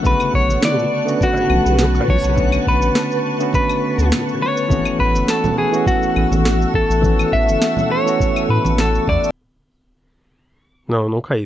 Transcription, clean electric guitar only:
X:1
M:4/4
L:1/8
Q:"Swing 16ths" 1/4=103
K:A
V:1 name="Clean electric guitar"
B c d2 F3 c- | c B3 B2 z c- | c B A G F3 A- | A e2 c2 B A d |]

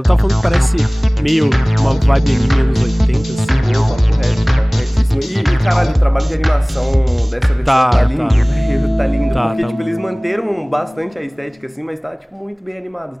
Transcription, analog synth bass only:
X:1
M:4/4
L:1/16
Q:"Swing 16ths" 1/4=122
K:C
V:1 name="Analog synth bass" clef=bass
A,,,3 A,,,3 A,,,3 A,, z3 A,,,3 | A,,,3 A,,,3 A,,,3 A,, z3 A,,,3 | A,,,3 A,,,3 A,,,3 A,, z3 A,,,3 | A,,,3 A,,,3 A,,,3 E,, z3 G,,, z2 |
A,,, z2 A,,,8- A,,, z4 | z16 |]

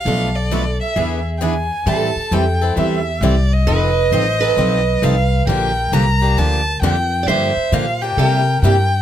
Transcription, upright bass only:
X:1
M:4/4
L:1/8
Q:"Swing" 1/4=133
K:Bphr
V:1 name="Upright bass" clef=bass
B,,,4 E,,4 | [K:Am] A,, z F,,2 E,,2 C,,2 | F,,,2 A,,,2 B,,,2 C,,2 | _B,,,2 C,,2 D,,2 F,,2 |
G,, z _B,,2 C,2 G,,2 |]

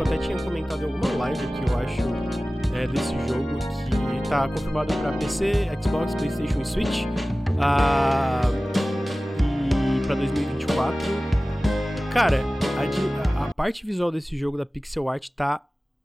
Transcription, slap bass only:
X:1
M:6/8
L:1/8
Q:3/8=62
K:Eb
V:1 name="Slap bass" clef=bass
C,,3 B,,,2 A,,, | B,,,3 E,,2 G,,, | A,,,3 =A,,,2 _A,,, | B,,,3 B,,,2 D,, |
E,,2 G,,3 B,,, | C,,2 E,, E,,2 G,,, | A,,,2 C,, _D,,2 A,,, |]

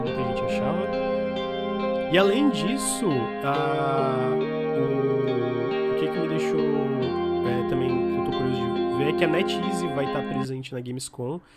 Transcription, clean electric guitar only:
X:1
M:4/4
L:1/8
Q:1/4=69
K:Fm
V:1 name="Clean electric guitar"
[F,,G] A, C G C A, C A, | [E,G] B, D2 D B, D B, | [F,,G] A, C G C A, C A, |]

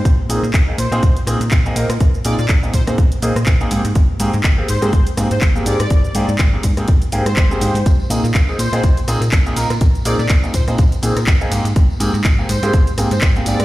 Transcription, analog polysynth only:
X:1
M:4/4
L:1/16
Q:"Swing 16ths" 1/4=123
K:Bbmix
V:1 name="Analog polysynth"
z6 c3 z6 z | z2 d d z2 c c z8 | z6 c3 z2 c z2 d2- | d4 z6 z c4- c |
z6 c3 z6 z | z2 d d z2 c c z8 | z6 c3 z2 c z2 d2 |]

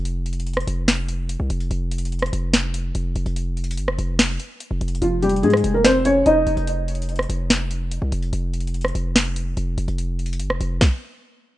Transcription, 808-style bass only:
X:1
M:4/4
L:1/16
Q:1/4=145
K:Fm
V:1 name="808-style bass" clef=bass
F,,,6 F,,,6- F,,, C,, F,,,2 | F,,,6 F,,,6 F,,,2 F,,, F,,,- | F,,,4 G,,, F,,, F,,,4 z3 F,,, F,,,2 | F,,,4 A,,2 F,,,6 F,,,2 F,,, F,,,- |
F,,,6 F,,,6- F,,, C,, F,,,2 | F,,,6 F,,,6 F,,,2 F,,, F,,,- | F,,,4 G,,, F,,, F,,,2 z8 |]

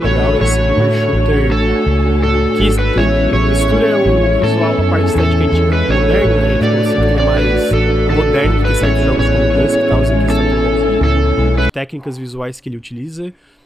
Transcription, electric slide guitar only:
X:1
M:4/4
L:1/16
Q:1/4=82
K:A
V:1 name="Electric slide guitar"
c2 c6 A4 A3 B | c2 c6 A4 A3 B | c4 d3 d B2 A2 A3 B | c2 c6 A4 A3 B |]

